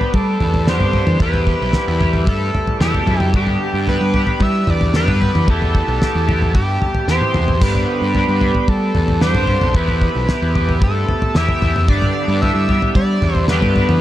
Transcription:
Already playing: G3 B3 D4 G4 B4 D5 B5 D6
0.01 floor tom
0.13 G3 A4, kick, floor tom
0.40 E2, floor tom, mid tom
0.54 floor tom
0.66 G2 D3 G3 B3 D4 G4 C5, snare
0.80 G2, floor tom, mid tom
0.93 G3 B3 D4 G4, floor tom
1.07 E3, mid tom
1.20 E2 B2 E3 G3 E4 G4 B4 E5 E6, kick, floor tom
1.34 floor tom
1.47 kick
1.61 B1
1.72 E3 G3 E4 G4, snare, floor tom
1.88 E2
1.98 E3 G3 E4 G4, floor tom, mid tom
2.13 floor tom
2.27 G2 A4, kick, floor tom
2.55 floor tom, mid tom
2.67 floor tom
2.79 E2 B2 E3 G3 E4 G4 A4, snare
2.94 floor tom, mid tom
3.06 F#2 E3 G3 E4 G4, floor tom
3.20 mid tom
3.33 G2 D3 G3 B3 D4 G4 D5 D6, kick, floor tom
3.47 floor tom
3.74 G2
3.87 G3 B3 D4 G4 B4, floor tom
4.01 G2
4.14 G3 B3 D4 G4, floor tom
4.27 floor tom
4.40 G3 E5, kick, floor tom
4.67 E2 D5, floor tom, mid tom
4.81 floor tom
4.94 G2 D3 G3 B3 D4 G4 B4, snare
5.08 G2, floor tom, mid tom
5.21 G3 B3 D4 G4, floor tom
5.35 E3, mid tom
5.46 E2 E3 B3 E4 G4 A4 E5 B5 E6, kick, floor tom
5.62 floor tom
5.75 kick
5.88 B1
6.00 E3 B3 E4 G4, snare, floor tom
6.15 E2
6.27 B3 E4 G4, floor tom, mid tom
6.42 floor tom
6.55 G2 G4, kick, floor tom
6.82 floor tom, mid tom
6.95 floor tom
7.07 E2 E3 B3 E4 C5, snare
7.11 G4
7.21 high tom
7.33 E2 B3 E4 G4, mid tom
7.48 floor tom
7.61 G2 D3 G3 B3 D4 G4 B4 D5 D6, kick, floor tom, splash
7.75 floor tom
8.02 G2
8.13 G3 B3 D4 G4, floor tom
8.28 G2
8.40 G3 B3 D4 G4, floor tom
8.55 floor tom
8.68 G3 A4, kick, floor tom
8.95 E2, floor tom, mid tom
9.08 floor tom
9.20 G2 D3 G3 B3 D4 G4 C5, snare
9.35 G2, floor tom, mid tom
9.47 G3 B3 D4 G4, floor tom
9.61 B1, mid tom
9.74 E2 E3 B3 E4 G4 B4 E5 E6, kick, floor tom
9.88 floor tom
10.02 kick
10.15 B1
10.27 E3 B3 E4 G4, snare, floor tom
10.42 E2
10.55 B3 E4 G4, floor tom, mid tom
10.69 floor tom
10.82 G2 A4, kick, floor tom
11.09 floor tom, mid tom
11.22 floor tom
11.34 E2 E3 B3 E4 G4 E5, snare
11.48 floor tom, mid tom
11.61 E2 B3 E4 G4, floor tom
11.76 mid tom
11.87 G2 D3 G3 B3 D4 G4 D5 B5 D6, kick, floor tom
12.02 floor tom
12.28 G2
12.41 G3 B3 D4 G4 E5, floor tom
12.55 G2
12.69 G3 B3 D4 G4, floor tom
12.82 floor tom
12.95 G3 D5, kick, floor tom
13.22 E2, floor tom, mid tom
13.35 floor tom
13.48 G2 D3 G3 B3 D4 B4, snare
13.52 G4
13.62 G2, floor tom, mid tom
13.76 G3 B3 D4 G4, floor tom
13.89 E3, mid tom

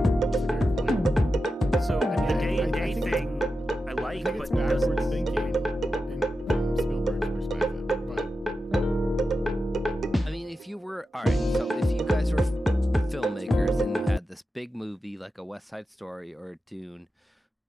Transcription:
Already playing: A#3 D#4 F4 G4 F5
0.05 D#1, kick, low conga, shaker
0.22 A4 C5
0.33 A4 C5, open hi-hat, shaker
0.49 cross-stick, shaker
0.61 kick, high bongo, low conga, shaker
0.78 A#4 D5
0.88 cross-stick, mid tom, low bongo, shaker
1.05 F1 A4 C5, shaker
1.17 G1, kick, cross-stick, low conga, shaker
1.34 G4 A#4
1.45 A#4 D5, cross-stick, shaker
1.61 F1, high bongo, low bongo, shaker
1.73 G4 C5 F5, kick, cross-stick, high bongo, shaker
1.89 D#1 A#4 D#5
2.01 G4 A#4 D5 G5, cross-stick, mid tom, high bongo, shaker
2.17 D#1 F5 A#5, low bongo, shaker
2.27 F1 A3 D#4 F4 A#4
2.32 A#3 C5
2.58 A4 C5
2.73 cross-stick
3.02 A#4 D5
3.13 A4 C5, cross-stick
3.41 F4 C5, cross-stick
3.69 A#4 D5, cross-stick
3.98 cross-stick
4.26 C5 D#5, cross-stick
4.51 F1 A#3 D#4 F4
4.56 C5
4.70 A4 C5
4.82 A4 C5
4.98 cross-stick
5.26 A#4 D5
5.37 cross-stick
5.54 A4 C5
5.65 cross-stick
5.83 G4 A#4
5.93 A#4 D5, cross-stick
6.22 F4 C5, cross-stick
6.47 D#1 G3 D#4 F4 A#4, cross-stick
6.51 G4 A#4
6.78 G4 A#4
7.07 A4 C5
7.22 cross-stick
7.51 A#4 D5
7.61 A4 C5, cross-stick
7.89 G4 C5, cross-stick
8.17 A#4 D5, cross-stick
8.46 cross-stick
8.71 D#1 G3 D#4 F4 C5 D#5, cross-stick
8.76 A4
8.83 A#4
9.19 A4 C5
9.31 A4 C5
9.46 cross-stick
9.75 G4 A#4
9.85 cross-stick
10.03 D#4 G4
10.14 kick, snare
11.24 F1 A3 D#4 F4 A#4, kick, crash, shaker
11.29 A#3 C5
11.54 A4 C5, shaker
11.70 cross-stick, shaker
11.82 kick, shaker
11.99 A#4 D5
12.10 A#1 A4 C5, cross-stick, shaker
12.27 shaker
12.38 F4 C5, kick, cross-stick, shaker
12.66 C2 A#4 D5, cross-stick, shaker
12.83 shaker
12.94 kick, cross-stick, shaker
13.23 C5 D#5, cross-stick, shaker
13.39 shaker
13.48 F1 A#3 D#4 F4, kick, shaker
13.53 C5
13.68 A4 C5
13.79 A4 C5, shaker
13.95 cross-stick, shaker
14.07 kick, shaker

